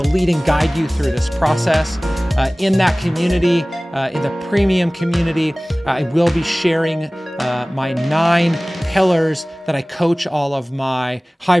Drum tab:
CC |--------------------------------|--------------------------------|--------------------------------|----------------------------x---|
HH |x-x-o-x-x-x-o-x-x-x-o-x-x-x-o-x-|x-x-o-x-x-x-o-x-----------------|--------------------------------|--------------------------------|
SH |x-x-x-x-x-x-x-x-x-x-x-x-x-x-x-x-|x-x-x-x-x-x-x-x-----------------|--------------------------------|--------------------------------|
CP |--------x---------------x-------|--------x-----------------------|--------x---------------x-------|--------x-----------------------|
SD |--------o---------------o-------|--------o-----------------------|--------o---------------o-------|--------o-------oooooooooooo----|
BD |o-------o-------o-------o-------|o-------o-----------------------|o-------o-------o-------o-------|----------------------------o---|

CC |--------------------------------|
HH |--------------------------------|
SH |--------------------------------|
CP |--------------------------------|
SD |--------------------------------|
BD |--------------------------------|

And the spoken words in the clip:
lead and guide you through this process. Uh, in that community, uh, in the premium community, I will be sharing my nine pillars that I coach all of my high